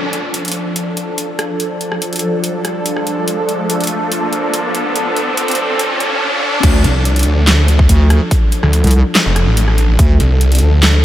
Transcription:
0.00 6.59 F3 medium
0.00 6.59 D4 medium
0.00 6.59 A4 medium
0.00 riser medium
0.13 closed hi-hat soft
0.34 closed hi-hat medium
0.45 closed hi-hat soft
0.48 closed hi-hat medium
0.52 closed hi-hat medium
0.76 closed hi-hat medium
0.97 closed hi-hat medium
1.18 closed hi-hat medium
1.39 cross-stick medium
1.39 closed hi-hat soft
1.60 closed hi-hat medium
1.81 closed hi-hat soft
1.92 cross-stick medium
2.02 closed hi-hat medium
2.13 closed hi-hat soft
2.16 closed hi-hat medium
2.19 closed hi-hat medium
2.44 closed hi-hat medium
2.65 cross-stick soft
2.65 closed hi-hat medium
2.86 closed hi-hat medium
2.97 cross-stick soft
3.07 closed hi-hat soft
3.28 closed hi-hat medium
3.49 closed hi-hat soft
3.70 closed hi-hat medium
3.81 closed hi-hat soft
3.84 closed hi-hat medium
3.87 closed hi-hat medium
4.12 closed hi-hat medium
4.33 closed hi-hat medium
4.54 closed hi-hat medium
4.75 closed hi-hat soft
4.96 closed hi-hat medium
5.16 closed hi-hat soft
5.37 closed hi-hat medium
5.48 closed hi-hat soft
5.51 closed hi-hat medium
5.55 closed hi-hat medium
5.79 closed hi-hat medium
6.00 closed hi-hat soft
6.63 6.83 D2 loud
6.63 11.04 F3 medium
6.63 11.04 D4 medium
6.63 11.04 A4 loud
6.63 kick loud
6.63 closed hi-hat medium
6.63 crash loud
6.84 7.25 C2 loud
6.84 closed hi-hat medium
7.05 closed hi-hat medium
7.16 closed hi-hat medium
7.19 closed hi-hat medium
7.23 7.88 D2 loud
7.23 closed hi-hat medium
7.47 snare loud
7.47 clap medium
7.47 closed hi-hat medium
7.68 closed hi-hat medium
7.79 kick loud
7.89 8.19 D2 loud
7.89 closed hi-hat medium
8.10 cross-stick medium
8.10 closed hi-hat medium
8.31 kick loud
8.31 closed hi-hat medium
8.52 closed hi-hat medium
8.63 8.82 D2 loud
8.63 cross-stick medium
8.73 closed hi-hat medium
8.84 9.03 C2 medium
8.84 closed hi-hat soft
8.87 closed hi-hat medium
8.91 closed hi-hat medium
9.15 snare loud
9.15 clap medium
9.15 closed hi-hat medium
9.26 9.45 F1 loud
9.36 cross-stick medium
9.36 closed hi-hat medium
9.47 9.87 A1 loud
9.57 closed hi-hat medium
9.68 cross-stick soft
9.78 closed hi-hat medium
9.89 9.97 A1 loud
9.99 10.18 D2 medium
9.99 kick loud
9.99 closed hi-hat medium
10.20 10.60 C2 loud
10.20 closed hi-hat soft
10.41 closed hi-hat medium
10.52 closed hi-hat soft
10.55 closed hi-hat medium
10.59 11.04 D2 loud
10.59 closed hi-hat medium
10.83 snare loud
10.83 clap medium
10.83 closed hi-hat medium

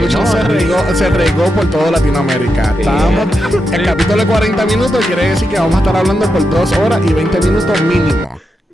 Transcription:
0.00 0.17 G1 medium
0.00 4.31 G3 medium
0.00 4.31 D4 medium
0.00 0.56 A#4 loud
0.00 4.31 A#4 medium
0.00 4.31 A5 medium
0.10 0.25 F3 medium
0.10 shaker soft
0.26 0.38 G1 medium
0.26 shaker soft
0.44 darbuka dum medium
0.60 0.77 G3 loud
0.60 1.24 A#4 loud
0.60 kick medium
0.60 darbuka ka soft
0.60 shaker medium
0.78 1.20 G1 medium
0.78 darbuka tek medium
0.78 shaker soft
0.94 1.04 D4 medium
0.94 shaker soft
1.12 darbuka dum medium
1.28 1.71 G2 loud
1.28 1.45 F3 medium
1.28 1.54 G4 medium
1.28 clap medium
1.28 darbuka tek medium
1.28 shaker medium
1.46 darbuka ka medium
1.46 shaker soft
1.55 1.64 A4 medium
1.62 1.72 G3 medium
1.62 2.99 G4 medium
1.62 kick loud
1.62 shaker soft
1.81 darbuka tek medium
1.96 2.08 G1 medium
1.96 shaker medium
2.14 2.47 F3 medium
2.14 shaker soft
2.30 clap medium
2.30 shaker soft
2.47 2.90 G1 medium
2.47 2.64 D4 medium
2.47 darbuka dum medium
2.64 kick loud
2.64 shaker medium
2.82 2.98 F3 medium
2.82 darbuka tek soft
2.82 shaker soft
2.98 3.11 G1 medium
2.98 shaker soft
3.16 darbuka tek medium
3.32 3.50 G3 loud
3.32 kick loud
3.32 darbuka ka medium
3.32 darbuka dum medium
3.32 shaker medium
3.51 3.92 G1 medium
3.51 shaker soft
3.66 3.77 D4 medium
3.66 4.37 A#4 loud
3.66 darbuka ka soft
3.66 shaker soft
3.84 kick medium
4.00 4.43 G2 loud
4.00 4.18 F3 medium
4.00 clap medium
4.00 darbuka tek medium
4.00 darbuka dum medium
4.00 shaker medium
4.19 darbuka ka soft
4.19 shaker soft
4.35 4.45 G3 loud
4.35 7.05 A3 medium
4.35 7.05 C4 medium
4.35 7.05 G4 medium
4.35 4.70 G4 medium
4.35 kick loud
4.35 shaker soft
4.53 darbuka tek medium
4.69 4.81 G1 medium
4.69 5.37 F4 medium
4.69 darbuka ka soft
4.69 shaker medium
4.87 5.19 G3 medium
4.87 shaker soft
5.03 clap medium
5.03 shaker soft
5.21 5.63 G1 medium
5.21 5.37 D4 medium
5.37 kick loud
5.37 shaker medium
5.55 5.71 E3 medium
5.55 shaker soft
5.71 5.83 G1 medium
5.71 6.41 E4 medium
5.71 shaker soft
5.89 darbuka dum medium
6.05 6.23 G3 loud
6.05 kick medium
6.05 darbuka ka soft
6.05 shaker medium
6.23 6.65 G1 medium
6.23 darbuka tek medium
6.23 shaker soft
6.40 6.50 D4 medium
6.40 7.10 G4 medium
6.40 shaker soft
6.57 darbuka dum loud
6.73 7.16 G2 medium
6.73 6.91 E3 loud
6.73 clap medium
6.73 darbuka tek medium
6.73 shaker medium
6.92 darbuka ka medium
6.92 shaker soft
7.08 8.24 C3 medium
7.08 7.18 G3 loud
7.08 8.24 G3 medium
7.08 8.24 D4 medium
7.08 8.24 E4 medium
7.08 7.44 A4 loud
7.08 kick loud
7.08 shaker soft
7.26 darbuka tek medium
7.42 7.54 G1 medium
7.42 8.24 A#4 loud
7.42 shaker medium
7.60 7.92 E3 medium
7.60 shaker soft
7.76 clap medium
7.76 shaker soft
7.94 8.24 G1 medium
7.94 8.09 D4 medium
7.94 darbuka dum medium
8.10 kick loud
8.10 shaker medium

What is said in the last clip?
no. se, regó, se regó por toda Latinoamérica. Sí. Estábamos, el capítulo de 40 minutos quiere decir que vamos a estar hablando por 2 horas y 20 minutos mínimo.